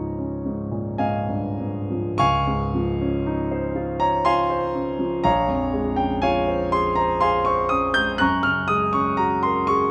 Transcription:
grand piano
Already playing: C#2 G#2 F3 C#4 D#4 C#5 G5 A#5 C#6
0.18 C#4
0.45 G#2
0.71 A#2
0.98 G#2 D#5 F5 G#5
1.28 G2
1.60 G#2
1.91 F3
2.18 C#2 F5 G#5 C#6
2.47 G#2
2.74 F3
3.01 C#4
3.26 D#4
3.51 C5
3.75 F4
4.00 C#5 A#5
4.25 F4 F5 G#5 C6
4.50 C5
4.74 C#4
4.99 F3
5.24 A#1 C#5 F5 A#5
5.49 F2
5.73 G#3
5.96 C#4 G5
6.22 F4 C#5 F5 G#5
6.47 C5
6.72 G#4 C6
6.95 C5 A#5
7.21 G#4 F5 G#5 C6
7.45 C5 C#6
7.69 C#4 D#6
7.94 G#3 G6
8.18 F#2 A#5 C#6 F#6
8.43 C#3 F6
8.68 G#3 D#6
8.93 C#4 C#6
9.17 F#4 A#5
9.43 A#4 C6
9.67 G#4 C#6

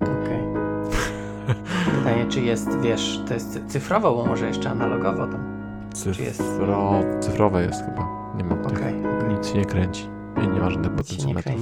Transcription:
grand piano
0.01 G#1 G#2 D#4 G#4 B4
0.55 D#4 G#4 B4
1.87 G#1 G#2 C4 E4 A#4
1.93 C#4
2.66 C#4 E4 A#4
4.25 G#1 G#2 C#4 F#4 A#4
4.80 C#4 F#4 A#4
6.39 G#1 G#2 D#4 F#4 B4
6.92 D#4 F#4 C#5
7.72 F#5
7.98 B5
8.50 G#1 G#2 D#4 G#4 B4
9.03 D#4 G#4 B4
10.36 G#1 G#2 C#4 E4 A#4

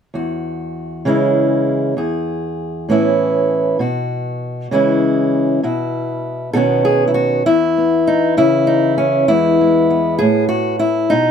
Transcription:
steel-string acoustic guitar
0.14 E2 F#4
1.05 C#3 E3 G#3 C#4 E4
1.97 E2 G#4
2.89 A2 E3 B3 C#4 E4
3.79 B2 F#4
4.71 C#3 E3 G#3 C#4 E4
5.63 B2 E4
6.53 B2 D#3 B3 C#4 F#4 A4
6.85 G#4
7.08 E4
7.14 F#4
7.46 E2 E4
7.77 B3
8.07 D#4
8.37 C#3 E3 C#4 E4
8.67 D#4
8.98 C#4
9.28 E2 E3 G#3 B3 E4
9.61 G#3
9.90 B3
10.19 A2 G#4
10.49 F#4
10.79 E4
11.10 B2 D#4

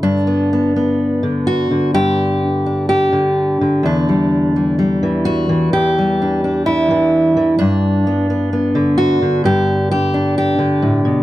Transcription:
steel-string acoustic guitar
Already playing: D3
0.03 G2 D4
0.27 B3
0.53 B3
0.76 B3
1.23 D3
1.47 F#4
1.71 D3
1.94 G2 G4
2.66 D4
2.89 G4
3.13 D3
3.61 D3
3.83 E2 D4
4.09 G3
4.56 G3
4.79 G3
5.03 E3
5.25 F#4
5.49 E3
5.73 E2 G4
5.98 G3
6.22 D4
6.44 D4
6.66 E4
6.91 E3
7.37 E3
7.59 G2 D4
8.07 B3
8.30 B3
8.53 B3
8.75 D3
8.98 F#4
9.22 D3
9.44 G2 G4
9.91 G4
10.14 D4
10.38 G4
10.59 D3
10.82 A2
11.05 B2

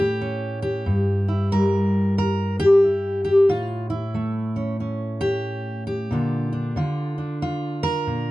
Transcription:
steel-string acoustic guitar
Already playing: A2 A3 C#4 E4 G4
0.21 C#4
0.62 G4
0.86 G2
1.28 E4
1.52 G3 A#4
2.18 A#4
2.60 G4
2.84 E4
3.25 G4
3.49 A2 F4
3.90 E4
4.14 A3
4.56 C#4
4.80 C#4
5.21 G4
5.87 G4
6.11 A#2 D3 D4 F4
6.53 D4
6.76 D3 F4
7.18 D4
7.42 F4
7.83 A#4
8.07 A#2

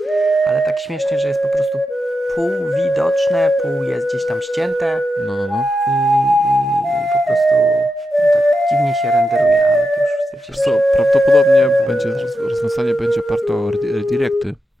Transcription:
alto flute
0.07 D#5
0.98 C#5
1.89 B4
2.73 C#5
3.59 B4
4.47 B4
5.50 G#5
6.84 F5
7.27 D#5
8.12 D5
8.53 F5
9.36 D#5
9.75 D5
10.57 C#5
11.89 B4
12.36 A#4
13.43 G#4

